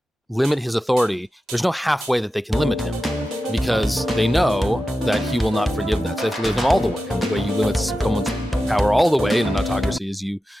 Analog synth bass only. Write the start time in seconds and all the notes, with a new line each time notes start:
2.53 A#1
2.79 A#1
3.05 D2
3.58 C2
3.83 C2
4.09 A#1
4.35 C2
4.62 C2
4.88 C2
5.14 D2
5.66 D2
5.92 E2
6.44 G1
6.70 A#1
7.10 A#1
7.36 C2
7.62 A#1
7.75 A1
8.00 C2
8.27 A#1
8.53 C2
8.79 C2
9.19 C2
9.45 D2
9.71 C2
9.83 B1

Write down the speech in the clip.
limit his authority, there's no halfway that they can limit him because they know that he will not forgive that. So they have to limit him all the way. And the way you limit someone's power all the way in an autocracy is you,